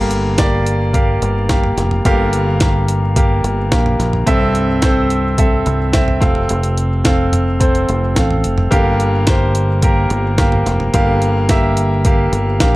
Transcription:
0.00 1.18 G1 loud
0.00 0.62 G2 medium
0.00 0.62 D3 medium
0.00 0.22 A#3 loud
0.00 0.23 G4 medium
0.00 0.23 F5 medium
0.11 closed hi-hat medium
0.38 0.78 A#3 medium
0.38 0.78 G4 medium
0.38 0.79 D5 medium
0.38 kick loud
0.38 snare loud
0.38 closed hi-hat loud
0.67 closed hi-hat medium
0.93 1.33 A#3 medium
0.93 1.34 G4 medium
0.93 1.34 F5 medium
0.93 kick loud
0.93 closed hi-hat medium
1.22 1.74 G1 medium
1.22 closed hi-hat medium
1.49 1.89 A#3 medium
1.49 1.90 G4 medium
1.49 1.90 F5 medium
1.49 kick loud
1.49 snare loud
1.49 closed hi-hat medium
1.63 floor tom medium
1.77 2.03 F1 medium
1.77 snare soft
1.77 closed hi-hat medium
1.91 floor tom medium
2.05 3.40 G1 loud
2.05 2.85 G2 medium
2.05 2.85 D3 medium
2.05 2.45 A#3 medium
2.05 2.45 G4 medium
2.05 2.45 F5 loud
2.05 kick loud
2.05 closed hi-hat medium
2.33 closed hi-hat medium
2.60 3.00 A#3 medium
2.60 3.01 G4 medium
2.60 3.01 F5 medium
2.60 kick loud
2.60 snare loud
2.60 closed hi-hat medium
2.88 closed hi-hat medium
3.16 3.56 A#3 medium
3.16 3.56 G4 medium
3.16 3.56 F5 medium
3.16 kick loud
3.16 closed hi-hat medium
3.44 3.70 G1 medium
3.44 closed hi-hat medium
3.71 3.98 A#1 medium
3.71 4.11 A#3 medium
3.71 4.11 G4 medium
3.71 4.12 F5 medium
3.71 kick loud
3.71 snare loud
3.71 closed hi-hat medium
3.86 floor tom medium
3.99 4.25 A#1 medium
3.99 snare soft
3.99 closed hi-hat medium
4.13 floor tom medium
4.26 5.62 C2 loud
4.26 5.07 G2 medium
4.26 4.67 C4 loud
4.26 4.67 A4 medium
4.26 4.67 E5 loud
4.26 kick loud
4.26 closed hi-hat medium
4.55 closed hi-hat medium
4.82 5.22 C4 medium
4.82 5.23 A4 medium
4.82 5.23 C5 medium
4.82 kick loud
4.82 snare loud
4.82 closed hi-hat medium
5.10 closed hi-hat medium
5.38 5.78 C4 medium
5.38 5.78 A4 medium
5.38 5.79 E5 medium
5.38 kick loud
5.38 closed hi-hat medium
5.66 6.18 C2 loud
5.66 closed hi-hat medium
5.93 6.19 C4 medium
5.93 6.20 A4 medium
5.93 6.22 E5 medium
5.93 kick loud
5.93 snare loud
5.93 closed hi-hat medium
6.08 floor tom medium
6.20 6.48 F1 loud
6.20 7.01 C3 medium
6.20 6.88 C4 medium
6.20 6.88 A4 medium
6.20 6.89 F5 medium
6.20 kick loud
6.20 snare soft
6.20 closed hi-hat medium
6.35 floor tom medium
6.49 7.85 F1 loud
6.49 closed hi-hat medium
6.63 closed hi-hat medium
6.78 closed hi-hat medium
7.04 7.45 C4 medium
7.04 7.45 A4 medium
7.04 7.45 F5 medium
7.04 kick loud
7.04 snare loud
7.04 closed hi-hat medium
7.33 closed hi-hat medium
7.33 floor tom medium
7.60 8.00 C4 medium
7.60 8.00 A4 medium
7.60 8.01 C5 medium
7.60 kick loud
7.60 closed hi-hat medium
7.75 closed hi-hat soft
7.89 8.15 F1 loud
7.89 closed hi-hat medium
8.15 8.42 A1 medium
8.15 8.56 C4 medium
8.15 8.56 A4 medium
8.15 8.56 F5 medium
8.15 kick medium
8.15 snare loud
8.15 closed hi-hat medium
8.31 floor tom medium
8.44 8.70 F1 medium
8.44 closed hi-hat medium
8.58 floor tom medium
8.71 10.07 G1 medium
8.71 9.51 G2 medium
8.71 9.51 D3 medium
8.71 9.11 A#3 loud
8.71 9.11 G4 medium
8.71 9.11 F5 loud
8.71 kick loud
8.71 closed hi-hat medium
9.00 closed hi-hat medium
9.27 9.67 A#3 medium
9.27 9.67 G4 medium
9.27 9.67 C5 medium
9.27 kick loud
9.27 snare loud
9.27 closed hi-hat medium
9.55 closed hi-hat medium
9.82 10.23 A#3 medium
9.82 10.23 G4 medium
9.82 10.23 A#4 medium
9.82 kick loud
9.82 closed hi-hat medium
10.10 10.62 G1 loud
10.10 closed hi-hat medium
10.38 10.78 A#3 medium
10.38 10.78 G4 medium
10.38 10.78 F5 medium
10.38 kick loud
10.38 snare loud
10.38 closed hi-hat medium
10.52 floor tom medium
10.66 10.92 F1 medium
10.66 snare soft
10.66 closed hi-hat medium
10.80 floor tom medium
10.94 12.29 G1 loud
10.94 11.73 G2 medium
10.94 11.73 D3 medium
10.94 11.34 A#3 loud
10.94 11.34 G4 medium
10.94 11.34 F5 loud
10.94 kick loud
10.94 closed hi-hat medium
11.22 closed hi-hat medium
11.49 11.89 A#3 medium
11.49 11.89 G4 medium
11.49 11.90 E5 medium
11.49 kick loud
11.49 snare loud
11.49 closed hi-hat loud
11.77 closed hi-hat medium
12.05 12.45 A#3 medium
12.05 12.45 G4 medium
12.05 12.45 F5 medium
12.05 kick loud
12.05 closed hi-hat medium
12.33 12.58 G1 loud
12.33 closed hi-hat medium
12.60 12.76 A#1 medium
12.60 12.76 A#3 medium
12.60 12.76 G4 medium
12.60 12.76 F5 medium
12.60 kick loud
12.60 snare loud
12.60 closed hi-hat medium

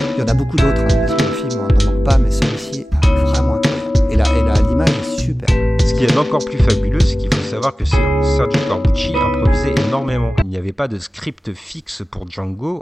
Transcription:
0.00 0.21 B3 loud
0.00 0.22 D#4 medium
0.00 0.22 E4 medium
0.00 0.23 C#5 loud
0.28 0.45 B1 medium
0.28 shaker medium
0.58 1.04 A1 loud
0.58 2.70 A3 medium
0.58 2.70 C4 medium
0.58 1.05 E4 loud
0.58 2.71 G4 medium
0.58 2.71 B4 loud
0.58 kick loud
0.58 closed hi-hat medium
0.89 kick medium
0.89 closed hi-hat medium
0.89 shaker medium
1.08 3.00 E4 medium
1.08 snare soft
1.19 snare loud
1.19 closed hi-hat medium
1.50 shaker medium
1.70 2.39 G1 medium
1.70 kick loud
1.80 closed hi-hat loud
2.10 kick loud
2.10 closed hi-hat medium
2.10 shaker medium
2.42 snare loud
2.42 closed hi-hat medium
2.73 shaker medium
2.92 3.02 D2 medium
3.02 3.49 C#2 loud
3.02 4.18 B3 medium
3.02 4.18 D#4 medium
3.02 4.18 E4 medium
3.02 4.19 C#5 loud
3.02 kick loud
3.02 closed hi-hat medium
3.34 closed hi-hat medium
3.34 shaker medium
3.63 snare loud
3.63 closed hi-hat medium
3.95 kick loud
3.95 shaker medium
4.14 4.84 C#2 medium
4.25 5.11 B3 loud
4.25 5.12 D#4 medium
4.25 5.12 E4 medium
4.25 5.12 C#5 loud
4.25 closed hi-hat loud
4.55 kick loud
4.55 closed hi-hat medium
4.55 shaker medium
4.87 snare loud
4.87 closed hi-hat medium
5.18 5.35 B1 medium
5.18 shaker medium
5.47 5.94 A1 loud
5.47 7.60 A3 medium
5.47 7.60 C4 medium
5.47 7.61 G4 medium
5.47 7.61 B4 loud
5.47 kick loud
5.47 closed hi-hat medium
5.79 kick loud
5.79 closed hi-hat medium
5.79 shaker medium
5.98 snare soft
6.08 snare loud
6.08 closed hi-hat medium
6.40 shaker medium
6.60 7.29 G1 medium
6.60 kick loud
6.70 closed hi-hat loud
7.00 kick loud
7.00 closed hi-hat medium
7.00 shaker medium
7.32 snare loud
7.32 closed hi-hat medium
7.62 shaker medium
7.82 7.92 D2 medium
7.92 8.39 C#2 loud
7.92 9.07 B3 medium
7.92 9.08 D#4 medium
7.92 9.08 E4 medium
7.92 8.69 G#4 medium
7.92 9.08 C#5 loud
7.92 kick loud
8.54 snare loud
8.85 kick medium
9.04 9.73 C#2 medium
9.14 10.01 B3 loud
9.14 10.02 D#4 medium
9.14 10.02 E4 medium
9.14 9.42 B4 medium
9.14 10.02 C#5 loud
9.45 9.74 G#4 medium
9.45 kick loud
9.77 snare loud
10.08 10.25 B1 medium
10.37 10.42 A1 loud
10.37 10.42 A3 medium
10.37 10.42 C4 medium
10.37 10.42 E4 loud
10.37 10.42 G4 medium
10.37 kick loud

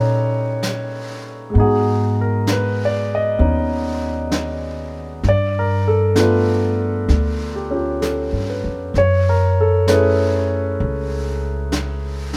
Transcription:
0.00 1.51 A#2 medium
0.00 1.55 A#2 soft
0.00 1.54 G3 soft
0.00 1.55 C#4 soft
0.00 1.56 D#4 soft
0.00 1.57 E4 soft
0.00 1.57 A4 medium
0.00 1.57 A#4 medium
0.00 1.57 B4 medium
0.00 0.30 C#5 medium
0.63 brush sweep soft
0.63 snare soft
0.63 hi-hat pedal soft
1.50 5.21 G#3 soft
1.50 3.37 B3 soft
1.55 3.35 G#2 medium
1.55 3.40 D#4 soft
1.55 brush sweep soft
1.60 5.27 F#4 soft
1.60 2.15 G#4 medium
2.21 2.49 A#4 medium
2.47 brush sweep soft
2.47 snare soft
2.47 hi-hat pedal medium
2.52 2.80 B4 medium
2.85 3.11 D5 medium
3.15 4.00 D#5 medium
3.39 5.20 D#2 medium
3.39 5.23 B3 soft
3.39 5.24 C#4 soft
3.39 5.25 D#4 soft
3.39 brush sweep soft
4.31 brush sweep soft
4.31 snare soft
4.31 hi-hat pedal soft
5.23 7.05 G2 medium
5.23 brush sweep soft
5.23 snare soft
5.29 5.56 D5 medium
5.59 5.87 A#4 medium
5.88 6.16 A4 medium
6.15 8.95 A3 soft
6.15 8.95 B3 soft
6.15 8.95 D4 soft
6.15 7.71 F4 medium
6.15 brush sweep soft
6.15 snare soft
6.15 hi-hat pedal soft
6.19 7.06 B4 medium
7.09 8.29 D2 medium
7.09 brush sweep soft
7.09 snare soft
7.55 7.73 G4 soft
7.71 8.94 C#4 soft
7.71 8.95 F4 soft
7.71 8.96 G4 soft
8.01 8.76 A4 soft
8.01 brush sweep soft
8.01 snare soft
8.01 hi-hat pedal medium
8.33 8.62 G2 soft
8.50 9.15 B4 soft
8.64 8.93 F2 medium
8.94 10.76 F#2 medium
8.94 9.27 C#5 medium
8.94 brush sweep soft
8.94 snare soft
9.29 9.58 A#4 medium
9.61 9.89 A4 medium
9.87 12.36 A3 soft
9.87 12.36 C#4 soft
9.87 10.77 B4 medium
9.87 brush sweep soft
9.87 snare soft
9.87 hi-hat pedal medium
9.91 12.36 E4 soft
9.91 12.36 G#4 medium
10.79 12.36 C#2 medium
10.79 brush sweep soft
11.72 brush sweep soft
11.72 snare soft
11.72 hi-hat pedal soft
12.33 snare soft

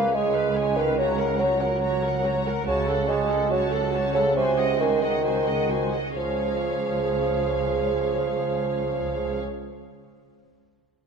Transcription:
0.00 2.62 C#2 soft
0.00 0.16 A#3 medium
0.00 0.14 B4 soft
0.00 0.14 F5 soft
0.13 0.79 G#3 soft
0.13 0.33 G#4 soft
0.13 0.33 C#5 soft
0.13 0.33 G#5 soft
0.34 0.56 B4 soft
0.34 0.56 F5 soft
0.56 0.77 G#4 soft
0.56 0.77 C#5 soft
0.56 0.77 G#5 soft
0.76 0.99 D#3 medium
0.76 0.98 B4 soft
0.76 0.97 F5 soft
0.98 1.41 C#3 soft
0.98 1.17 F#4 soft
0.98 1.18 C#5 soft
0.98 1.18 A#5 soft
1.19 1.40 A#4 soft
1.19 1.39 F#5 soft
1.39 1.60 F#3 medium
1.39 1.61 F#4 soft
1.39 1.61 C#5 soft
1.39 1.60 A#5 soft
1.61 2.43 F#3 medium
1.61 1.82 A#4 soft
1.61 1.82 F#5 soft
1.81 2.01 F#4 soft
1.81 2.02 C#5 soft
1.81 2.01 A#5 soft
2.03 2.24 A#4 soft
2.03 2.25 A#4 soft
2.03 2.24 F#5 soft
2.25 2.46 F#4 soft
2.25 2.46 C#5 soft
2.25 2.45 A#5 soft
2.46 2.67 A#4 soft
2.46 2.67 F#5 soft
2.66 3.06 C#2 soft
2.66 5.90 C#2 soft
2.66 3.10 C#3 medium
2.66 2.86 F#4 soft
2.66 2.86 C#5 soft
2.66 2.86 A5 soft
2.87 3.08 A4 soft
2.87 3.09 A4 soft
2.87 3.08 F#5 soft
3.08 3.52 G#3 medium
3.08 3.29 F#4 soft
3.08 3.30 C#5 soft
3.08 3.29 A5 soft
3.29 3.50 A4 soft
3.29 3.51 A4 soft
3.29 3.51 F#5 soft
3.50 4.13 F#3 medium
3.50 3.70 F#4 soft
3.50 3.71 C#5 soft
3.50 3.70 A5 soft
3.71 3.93 A4 soft
3.71 3.94 A4 soft
3.71 3.93 F#5 soft
3.92 4.14 F#4 soft
3.92 4.15 C#5 soft
3.92 4.15 A5 soft
4.14 4.35 C#3 medium
4.14 4.36 A4 soft
4.14 4.37 A4 soft
4.14 4.37 F#5 soft
4.36 4.79 C3 medium
4.36 4.56 F#4 soft
4.36 4.57 C5 soft
4.36 4.56 G#5 soft
4.58 4.79 G#4 soft
4.58 4.80 D#5 soft
4.58 4.80 F#5 soft
4.79 5.01 D#3 medium
4.79 5.01 F#4 soft
4.79 5.02 C5 soft
4.79 5.01 G#5 soft
5.01 5.91 D#3 soft
5.01 5.24 G#4 soft
5.01 5.24 D#5 soft
5.01 5.24 F#5 soft
5.23 5.44 F#4 soft
5.23 5.45 C5 soft
5.23 5.45 G#5 soft
5.46 5.69 G#4 soft
5.46 5.69 D#5 soft
5.46 5.70 F#5 soft
5.69 5.93 F#4 soft
5.69 5.93 C5 soft
5.69 5.93 G#5 soft
5.92 6.14 G#4 soft
5.92 6.16 D#5 soft
5.92 6.16 F#5 soft
6.16 9.39 C#2 soft
6.16 9.40 C#2 soft
6.16 9.40 F3 soft
6.16 9.39 G#4 soft
6.16 9.40 C#5 soft
6.16 9.40 F5 soft

